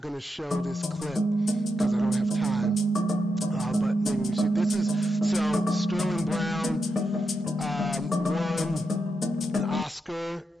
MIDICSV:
0, 0, Header, 1, 3, 480
1, 0, Start_track
1, 0, Key_signature, -4, "minor"
1, 0, Tempo, 645161
1, 379, Time_signature, 4, 2, 24, 8
1, 7310, End_track
2, 0, Start_track
2, 0, Title_t, "Kalimba"
2, 0, Program_c, 0, 108
2, 378, Note_on_c, 0, 53, 84
2, 457, Note_off_c, 0, 53, 0
2, 619, Note_on_c, 0, 51, 63
2, 750, Note_off_c, 0, 51, 0
2, 861, Note_on_c, 0, 56, 68
2, 991, Note_off_c, 0, 56, 0
2, 1101, Note_on_c, 0, 58, 60
2, 1178, Note_off_c, 0, 58, 0
2, 1340, Note_on_c, 0, 56, 88
2, 1418, Note_off_c, 0, 56, 0
2, 1475, Note_on_c, 0, 56, 68
2, 1573, Note_off_c, 0, 56, 0
2, 1718, Note_on_c, 0, 51, 65
2, 1943, Note_off_c, 0, 51, 0
2, 1957, Note_on_c, 0, 56, 69
2, 2183, Note_off_c, 0, 56, 0
2, 2197, Note_on_c, 0, 53, 91
2, 2294, Note_off_c, 0, 53, 0
2, 2302, Note_on_c, 0, 53, 86
2, 2379, Note_off_c, 0, 53, 0
2, 2542, Note_on_c, 0, 51, 60
2, 2671, Note_off_c, 0, 51, 0
2, 2779, Note_on_c, 0, 56, 69
2, 2910, Note_off_c, 0, 56, 0
2, 3020, Note_on_c, 0, 58, 63
2, 3098, Note_off_c, 0, 58, 0
2, 3260, Note_on_c, 0, 56, 90
2, 3338, Note_off_c, 0, 56, 0
2, 3399, Note_on_c, 0, 56, 67
2, 3495, Note_off_c, 0, 56, 0
2, 3638, Note_on_c, 0, 51, 65
2, 3864, Note_off_c, 0, 51, 0
2, 3878, Note_on_c, 0, 56, 68
2, 4103, Note_off_c, 0, 56, 0
2, 4118, Note_on_c, 0, 53, 89
2, 4207, Note_off_c, 0, 53, 0
2, 4216, Note_on_c, 0, 53, 92
2, 4296, Note_off_c, 0, 53, 0
2, 4456, Note_on_c, 0, 51, 67
2, 4589, Note_off_c, 0, 51, 0
2, 4695, Note_on_c, 0, 55, 73
2, 4828, Note_off_c, 0, 55, 0
2, 4938, Note_on_c, 0, 58, 66
2, 5017, Note_off_c, 0, 58, 0
2, 5177, Note_on_c, 0, 55, 90
2, 5257, Note_off_c, 0, 55, 0
2, 5314, Note_on_c, 0, 55, 66
2, 5412, Note_off_c, 0, 55, 0
2, 5555, Note_on_c, 0, 51, 67
2, 5782, Note_off_c, 0, 51, 0
2, 5798, Note_on_c, 0, 55, 68
2, 6023, Note_off_c, 0, 55, 0
2, 6038, Note_on_c, 0, 53, 90
2, 6131, Note_off_c, 0, 53, 0
2, 6140, Note_on_c, 0, 53, 87
2, 6218, Note_off_c, 0, 53, 0
2, 6380, Note_on_c, 0, 51, 71
2, 6510, Note_off_c, 0, 51, 0
2, 6620, Note_on_c, 0, 55, 70
2, 6750, Note_off_c, 0, 55, 0
2, 6860, Note_on_c, 0, 58, 68
2, 6938, Note_off_c, 0, 58, 0
2, 7099, Note_on_c, 0, 55, 93
2, 7178, Note_off_c, 0, 55, 0
2, 7235, Note_on_c, 0, 55, 72
2, 7310, Note_off_c, 0, 55, 0
2, 7310, End_track
3, 0, Start_track
3, 0, Title_t, "Drums"
3, 379, Note_on_c, 9, 69, 28
3, 454, Note_off_c, 9, 69, 0
3, 620, Note_on_c, 9, 69, 66
3, 694, Note_off_c, 9, 69, 0
3, 756, Note_on_c, 9, 69, 38
3, 831, Note_off_c, 9, 69, 0
3, 859, Note_on_c, 9, 69, 28
3, 934, Note_off_c, 9, 69, 0
3, 1098, Note_on_c, 9, 69, 64
3, 1172, Note_off_c, 9, 69, 0
3, 1237, Note_on_c, 9, 69, 41
3, 1312, Note_off_c, 9, 69, 0
3, 1339, Note_on_c, 9, 69, 27
3, 1413, Note_off_c, 9, 69, 0
3, 1578, Note_on_c, 9, 69, 66
3, 1653, Note_off_c, 9, 69, 0
3, 1717, Note_on_c, 9, 69, 41
3, 1792, Note_off_c, 9, 69, 0
3, 1818, Note_on_c, 9, 69, 29
3, 1893, Note_off_c, 9, 69, 0
3, 2059, Note_on_c, 9, 69, 57
3, 2133, Note_off_c, 9, 69, 0
3, 2197, Note_on_c, 9, 69, 40
3, 2272, Note_off_c, 9, 69, 0
3, 2299, Note_on_c, 9, 69, 32
3, 2374, Note_off_c, 9, 69, 0
3, 2539, Note_on_c, 9, 69, 67
3, 2613, Note_off_c, 9, 69, 0
3, 2678, Note_on_c, 9, 69, 36
3, 2752, Note_off_c, 9, 69, 0
3, 2780, Note_on_c, 9, 69, 30
3, 2855, Note_off_c, 9, 69, 0
3, 3020, Note_on_c, 9, 69, 67
3, 3095, Note_off_c, 9, 69, 0
3, 3159, Note_on_c, 9, 69, 42
3, 3233, Note_off_c, 9, 69, 0
3, 3260, Note_on_c, 9, 69, 30
3, 3334, Note_off_c, 9, 69, 0
3, 3499, Note_on_c, 9, 69, 68
3, 3573, Note_off_c, 9, 69, 0
3, 3637, Note_on_c, 9, 69, 43
3, 3711, Note_off_c, 9, 69, 0
3, 3739, Note_on_c, 9, 69, 30
3, 3813, Note_off_c, 9, 69, 0
3, 3980, Note_on_c, 9, 69, 65
3, 4054, Note_off_c, 9, 69, 0
3, 4118, Note_on_c, 9, 69, 40
3, 4192, Note_off_c, 9, 69, 0
3, 4219, Note_on_c, 9, 69, 31
3, 4293, Note_off_c, 9, 69, 0
3, 4460, Note_on_c, 9, 69, 68
3, 4535, Note_off_c, 9, 69, 0
3, 4600, Note_on_c, 9, 69, 41
3, 4674, Note_off_c, 9, 69, 0
3, 4702, Note_on_c, 9, 69, 30
3, 4777, Note_off_c, 9, 69, 0
3, 4942, Note_on_c, 9, 69, 65
3, 5016, Note_off_c, 9, 69, 0
3, 5079, Note_on_c, 9, 69, 45
3, 5153, Note_off_c, 9, 69, 0
3, 5183, Note_on_c, 9, 69, 28
3, 5257, Note_off_c, 9, 69, 0
3, 5422, Note_on_c, 9, 69, 76
3, 5496, Note_off_c, 9, 69, 0
3, 5561, Note_on_c, 9, 69, 43
3, 5635, Note_off_c, 9, 69, 0
3, 5663, Note_on_c, 9, 69, 32
3, 5737, Note_off_c, 9, 69, 0
3, 5901, Note_on_c, 9, 69, 66
3, 5976, Note_off_c, 9, 69, 0
3, 6041, Note_on_c, 9, 69, 46
3, 6115, Note_off_c, 9, 69, 0
3, 6143, Note_on_c, 9, 69, 29
3, 6217, Note_off_c, 9, 69, 0
3, 6382, Note_on_c, 9, 69, 75
3, 6456, Note_off_c, 9, 69, 0
3, 6520, Note_on_c, 9, 69, 41
3, 6594, Note_off_c, 9, 69, 0
3, 6621, Note_on_c, 9, 69, 30
3, 6696, Note_off_c, 9, 69, 0
3, 6860, Note_on_c, 9, 69, 68
3, 6935, Note_off_c, 9, 69, 0
3, 7000, Note_on_c, 9, 69, 44
3, 7074, Note_off_c, 9, 69, 0
3, 7102, Note_on_c, 9, 69, 30
3, 7176, Note_off_c, 9, 69, 0
3, 7310, End_track
0, 0, End_of_file